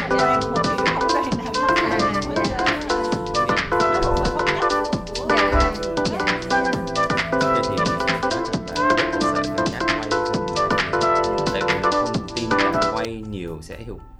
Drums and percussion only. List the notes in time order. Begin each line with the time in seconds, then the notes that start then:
0.11 shaker
0.19 cross-stick, open hi-hat, shaker
0.33 shaker
0.42 closed hi-hat, shaker
0.56 closed hi-hat, shaker
0.64 kick, open hi-hat, shaker
0.78 cross-stick, closed hi-hat, shaker
0.87 clap, shaker
1.01 closed hi-hat, shaker
1.09 open hi-hat, shaker
1.24 shaker
1.32 kick, closed hi-hat, shaker
1.46 closed hi-hat, shaker
1.54 open hi-hat, shaker
1.69 cross-stick, closed hi-hat, shaker
1.77 clap, shaker
1.91 shaker
1.99 open hi-hat, shaker
2.14 shaker
2.22 closed hi-hat, shaker
2.36 closed hi-hat, shaker
2.45 kick, open hi-hat, shaker
2.59 cross-stick, closed hi-hat, shaker
2.67 clap, shaker
2.81 closed hi-hat, shaker
2.90 open hi-hat, shaker
3.04 shaker
3.12 kick, closed hi-hat, shaker
3.27 closed hi-hat, shaker
3.35 open hi-hat, shaker
3.49 kick, cross-stick, closed hi-hat, shaker
3.57 clap, shaker
3.72 shaker
3.80 cross-stick, open hi-hat, shaker
3.94 shaker
4.03 closed hi-hat, shaker
4.17 closed hi-hat, shaker
4.25 kick, open hi-hat, shaker
4.39 cross-stick, closed hi-hat, shaker
4.48 clap, shaker
4.62 closed hi-hat, shaker
4.70 open hi-hat, shaker
4.85 shaker
4.93 kick, closed hi-hat, shaker
5.07 closed hi-hat, shaker
5.15 open hi-hat, shaker
5.30 cross-stick, closed hi-hat, shaker
5.38 clap, shaker
5.52 shaker
5.60 open hi-hat, shaker
5.74 shaker
5.83 closed hi-hat, shaker
5.97 closed hi-hat, shaker
6.05 kick, open hi-hat, shaker
6.20 cross-stick, closed hi-hat, shaker
6.28 clap, shaker
6.42 closed hi-hat, shaker
6.50 open hi-hat, shaker
6.65 shaker
6.73 kick, closed hi-hat, shaker
6.87 closed hi-hat, shaker
6.96 open hi-hat, shaker
7.10 kick, cross-stick, closed hi-hat, shaker
7.18 clap, shaker
7.32 shaker
7.41 cross-stick, open hi-hat, shaker
7.55 shaker
7.63 closed hi-hat, shaker
7.78 closed hi-hat, shaker
7.86 kick, open hi-hat, shaker
8.00 cross-stick, closed hi-hat, shaker
8.08 clap, shaker
8.23 closed hi-hat, shaker
8.31 open hi-hat, shaker
8.45 shaker
8.53 kick, closed hi-hat, shaker
8.68 closed hi-hat, shaker
8.76 open hi-hat, shaker
8.90 cross-stick, closed hi-hat, shaker
8.98 clap, shaker
9.13 shaker
9.21 open hi-hat, shaker
9.35 shaker
9.44 closed hi-hat, shaker
9.58 closed hi-hat, shaker
9.66 kick, open hi-hat, shaker
9.80 cross-stick, closed hi-hat, shaker
9.89 clap, shaker
10.03 closed hi-hat, shaker
10.11 open hi-hat, shaker
10.25 shaker
10.34 kick, closed hi-hat, shaker
10.48 closed hi-hat, shaker
10.56 open hi-hat, shaker
10.70 kick, cross-stick, closed hi-hat, shaker
10.79 clap, shaker
10.93 shaker
11.01 open hi-hat, shaker
11.16 shaker
11.24 closed hi-hat, shaker
11.38 closed hi-hat, shaker
11.47 kick, open hi-hat, shaker
11.61 cross-stick, closed hi-hat, shaker
11.69 clap, shaker
11.84 closed hi-hat, shaker
11.92 open hi-hat, shaker
12.06 shaker
12.14 kick, closed hi-hat, shaker
12.28 closed hi-hat, shaker
12.37 open hi-hat, shaker
12.51 cross-stick, closed hi-hat, shaker
12.59 clap, shaker
12.74 kick, shaker
12.82 cross-stick, open hi-hat, shaker
12.96 shaker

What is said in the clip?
Một dạ. đoàn là một kiểu không có đoàn nào giống đoàn à nào hết dạ trơn á. dạ. Nó dạ. thuộc về phong cách của của, của dạ đạo diễn á. dạ dạ Victor thì nói thật là rất là sợ cảm giác quay hơn 12 tiếng. Dạ. Tại vì mình không tin là quay nhiều sẽ hiệu